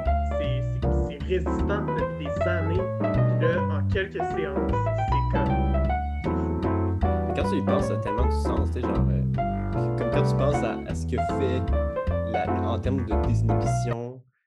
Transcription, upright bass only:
0.05 D2
0.44 B1
0.82 C#2
1.06 muted upright bass stroke
1.20 D2
1.59 D#2
1.98 E2
2.36 F#2
2.75 A2
3.14 B2
3.53 G2
3.92 E2
4.30 D2
4.69 A1
5.08 B1
5.46 C#2
5.85 D2
6.24 E2
6.62 F#2
7.01 E2
7.40 G2
7.79 A2
8.05 muted upright bass stroke
8.18 D2
8.56 E2
8.95 C2
9.34 G1
9.72 B1
10.12 C2
10.51 D2
10.89 E2
11.29 F#2
11.68 D2
11.93 muted upright bass stroke
12.07 F2
12.45 F#2
12.84 G2
12.98 F2
13.11 D2
13.23 A1
13.62 B1

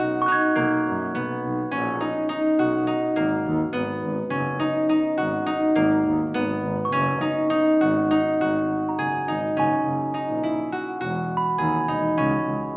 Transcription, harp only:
Already playing: B3 C#4 D#4
0.00 F#4
0.28 D#4
0.55 A#3
1.15 B3
1.71 C#4
2.00 D#4
2.29 D#4
2.59 F#4
2.87 D#4
3.16 A#3
3.73 B3
4.30 C#4
4.59 D#4
4.89 D#4
5.17 F#4
5.46 D#4
5.75 A#3
6.34 B3
6.92 C#4
7.21 D#4
7.50 D#4
7.81 F#4
8.11 D#4
8.41 F#4
8.99 G#4
9.28 D#4
9.57 C#4
10.14 D#4
10.43 E4
10.72 F#4
11.01 F#4
11.58 G#4
11.88 D#4
12.18 C#4

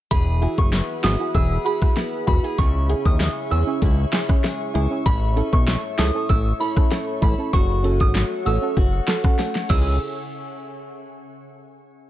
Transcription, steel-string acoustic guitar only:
0.11 E3 G#4
0.42 E4
0.73 B3
1.04 E4
1.35 G#4
1.66 E4
1.97 B3
2.28 F#4
2.44 G#4
2.59 C#3 E4
2.89 C#4
3.20 G#3
3.51 C#4
3.82 E4
4.13 C#4
4.44 G#3
4.75 E4
5.06 A2 E4
5.37 C#4
5.68 A3
5.99 C#4
6.30 E4
6.60 C#4
6.91 A3
7.22 E4
7.53 F#3 F#4
7.84 C#4
8.15 A3
8.46 C#4
8.77 F#4
9.08 C#4
9.39 A3
9.69 C#3 E3 G#3 C#4 G#4

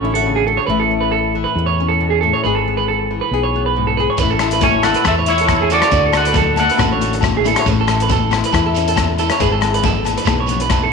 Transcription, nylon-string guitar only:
Already playing: D3 A3
0.05 E4
0.15 F#4
0.26 C#3
0.48 muted nylon-string guitar stroke
0.69 A2 E4
0.91 C#4
1.35 E3
1.58 muted nylon-string guitar stroke
1.80 C#4
2.00 B2
2.23 A2
2.45 G#2 G#4
2.68 B3
3.11 E3
3.34 G#4
3.56 B3
3.76 G#2
4.00 G#4
4.21 A2 E4
4.42 E4
4.84 muted nylon-string guitar stroke
5.07 E4
5.27 E4
5.48 B2
5.70 C#3
5.92 D3 F#4
6.15 F#4
6.56 A3
6.78 F#4
7.01 F#4
7.23 A2
7.45 E4
7.56 F#4
7.67 A2, muted nylon-string guitar stroke
8.32 E3
8.54 E4
8.77 C#4
8.97 E2
9.20 E4
9.39 G#2 G#4
9.63 B3
10.06 E3
10.27 G#4
10.51 B3
10.71 F#2

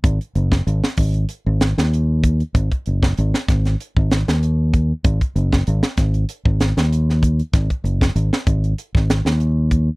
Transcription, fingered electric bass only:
0.04 G#1
0.35 F#1
0.67 G#1
0.98 G#1
1.46 G#1
1.78 D#2
2.54 G#1
2.87 F#1
3.18 G#1
3.49 G#1
3.96 G#1
4.28 D#2
5.05 G#1
5.36 F#1
5.68 G#1
5.98 G#1
6.45 G#1
6.77 D#2
7.53 G#1
7.84 F#1
8.15 G#1
8.47 G#1
8.95 G#1
9.25 D#2

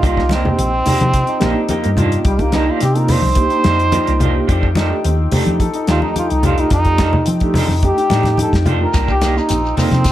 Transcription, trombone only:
0.07 F4
0.35 C4
2.27 G3
2.41 A#3
2.56 D#4
2.71 F4
2.84 G4
2.98 A#4
3.12 C5
5.90 F4
6.03 D#4
6.19 F4
6.32 D#4
6.46 F4
6.60 D#4
6.73 D#4
7.85 G4
8.42 A4
8.83 A#4
9.11 G4
9.38 D#4
9.79 C4

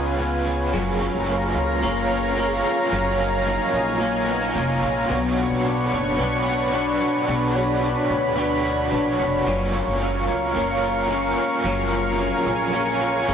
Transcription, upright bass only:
Already playing: C#2
0.73 F#1
1.15 F#1
1.55 C#2
1.83 F#1
2.92 F#1
3.74 A#1
4.56 F1
4.83 A#1
5.10 B1
5.51 B1
5.93 F#1
6.20 B1
7.29 B1
8.10 D2
8.92 A#1
9.20 F1
9.47 F#1
9.87 F#1
10.28 C#2
10.55 F#1
11.64 F#1
12.46 A#1
13.29 F1

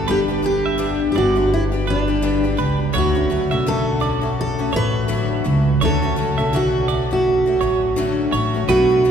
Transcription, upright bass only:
Already playing: G1
1.15 G1
2.59 C#2
2.95 D2
3.52 B1
4.74 A1
5.45 C#2
5.82 D2
6.39 B1
7.60 A1
8.32 A1
8.68 B1

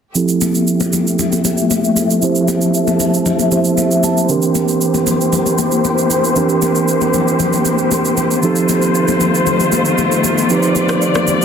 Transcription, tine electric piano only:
0.15 F3 C4 E4 G4 A4
2.22 F3 C4 E4 G4 C5
3.52 F3 C4 E4 G4 C5
3.78 E5
4.04 A5
4.29 D3 C4 D4 G4 A#4
4.35 E3
6.36 E3 C4 D4 G4 A#4
8.43 F3 C4 D#4 G4 A4
10.50 F3 C4 D#4 G4 B4
10.58 C5

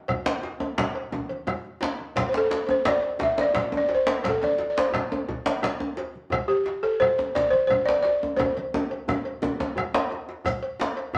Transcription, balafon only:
2.29 C5
2.37 A4
2.71 C5
2.88 D5
3.23 E5
3.41 D5
3.77 D5
3.95 C5
4.29 A4
4.44 D5
4.70 D5
4.79 C5
6.48 G4
6.83 A4
7.00 C5
7.35 D5
7.51 C5
7.67 C5
7.86 D5
8.03 D5
8.37 C5

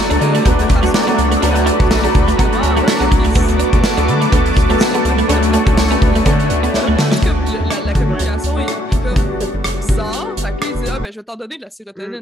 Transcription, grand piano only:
Already playing: F#3 A3 D4 F#4 A4 F#5
0.09 F#3 A3 D4 F#4 A4
0.45 F#3 A3 D4 F#4 B4
0.82 F#3 A3 D4 F#4 A4
1.07 F#3 A3 D4 F#4 A4
1.42 F#3 A3 D4 F#4 B4
1.80 F#3 A3 D4 F#4 A4
2.03 F#3 A3 D4 F#4 A4
2.38 F#3 A3 D4 F#4 A4
2.75 F#3 A3 D4 F#4 A4
3.00 F#3 A3 D4 F#4 A4
3.35 A3 B3 D4 F#4 A4
3.73 A3 B3 D4 F#4 A4
3.97 A3 B3 D4 F#4 A4
4.32 A3 B3 D4 F#4 A4
4.69 A3 B3 D4 F#4 A4
4.93 A3 B3 D4 F#4 A4
5.28 A3 C#4 D4 F#4 A4
5.65 A3 C#4 D4 F#4 A4
5.90 A3 C#4 D4 F#4 B4
6.25 A3 C#4 D4 F#4 A4
6.50 E5
6.74 E4 C#5
6.98 C#4 A4
7.22 A3 C#4 D4 F#4
7.95 A3 C#4 D4 F#4
8.56 A3 C#4 D4 F#4
8.68 E4 C#5
8.92 C#4 A4
9.16 G3 B3 D4 F#4
9.88 G3 B3 D4 F#4
10.62 D4 B4
10.86 A3 F#4

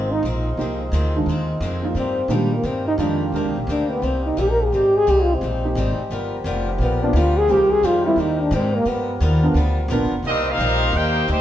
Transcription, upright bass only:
Already playing: G#1
0.23 A#1
0.57 C2
0.92 D2
1.26 D#2
1.61 F2
1.95 G2
2.28 A#2
2.64 G2
2.98 F2
3.32 D#2
3.44 C2
3.56 A#1
3.67 D2
4.02 C2
4.37 A#1
4.72 G#1
5.07 C2
5.41 A#1
5.75 G#1
5.98 muted upright bass stroke
6.10 G1
6.44 F1
6.78 A#1
7.13 D2
7.47 C2
7.83 F2
8.16 D#2
8.51 G#2
8.85 G2
9.20 D#2
9.54 D2
9.88 A#1
10.00 G1
10.12 F1
10.23 C2
10.58 A#1
10.92 D#2
11.28 D2

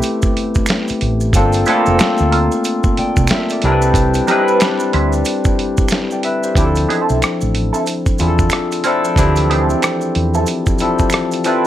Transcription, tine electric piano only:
Already playing: A3 B3 C4 E4 G4 B4
1.35 A#3 C4 D4 F4 A4
1.68 A3 C4 D4 F4 A4
1.74 A#3
2.99 D5 G5
3.33 A#4 E5
3.52 A4 D5
3.64 G3 C4 D4 E4 A#4
3.72 B4
4.29 G3 C4 D4 E4 B4
6.12 D5 G5
6.25 B4 E5
6.44 G4 C5
6.56 F3 C4 D4 E4 G4
6.64 A4
8.19 C4 D4 E4 F4 G#4
8.28 A4
8.85 F3 C4 D4 E4 A4
9.17 E3 C4 D4 E4 G4
9.23 F3
10.80 F3 C4 D4 E4 A4
11.44 F3 C4 D4 E4 B4

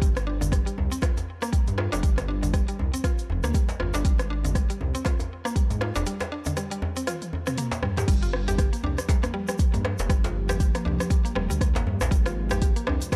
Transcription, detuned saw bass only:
0.01 G1
0.78 C2
1.68 G2
1.93 F1
2.03 G1
2.79 C2
3.29 F1
3.44 D2
3.80 G1
3.94 G1
4.05 G#1
4.80 C2
5.70 G#2
5.96 F1
8.08 G1
8.83 C2
9.74 G2
9.99 F1
10.10 G1
10.85 C2
11.36 F1
11.51 D2
11.76 G1
11.86 G2
12.01 A#1
12.11 G#1
12.87 C2

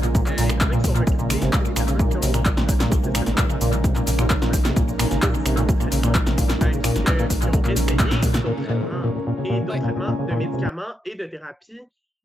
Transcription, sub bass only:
Already playing: A#1
0.38 A#1
0.73 A#2
1.07 A#1
1.42 G#1
1.76 A#1
2.22 A#1
2.57 A#1
2.92 A#1
3.26 G#1
3.61 A#1
4.07 A#1
4.42 A#1
4.76 A#1
5.11 G#1
5.46 A#1
5.92 A#1
6.26 A#1
6.61 A#1
6.96 G#1
7.30 A#1
7.76 A#1
8.11 A#2

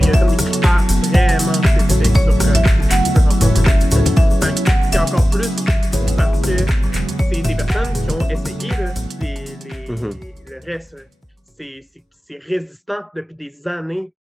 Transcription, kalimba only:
0.14 B3
0.28 F#3
0.53 F#3
0.64 F#3
0.79 F#3
0.89 B3
1.29 C#3
1.40 B3
1.65 B3
1.79 F#3
2.04 F#3
2.15 F#3
2.30 F#3
2.40 B3
2.80 C#3
2.91 B3
3.16 B3
3.30 F#3
3.56 F#3
3.66 C#4
3.92 C#3
4.06 C#4
4.16 F#3
4.31 F#3
4.42 B3
4.82 C#3
4.92 B3
5.18 B3
5.32 F#3
5.57 F#3
5.68 F#3
5.83 F#3
5.93 B3
6.33 C#3
6.44 B3
6.69 B3
6.84 F#3
7.09 F#3
7.19 F#3
7.34 F#3
7.44 B3
7.84 C#3
7.95 B3
8.20 B3
8.35 F#3
8.60 F#3
8.71 F#3
8.86 F#3
8.96 B3
9.36 C#3
9.47 B3
9.71 B3
9.86 F#3
10.11 F#3
10.21 F#3
10.36 F#3
10.47 B3
10.87 C#3
10.98 B3
11.23 B3
11.37 F#3
11.48 F#4
11.62 B3
11.73 C#4
11.88 F#3
11.99 C#4
12.13 F#3

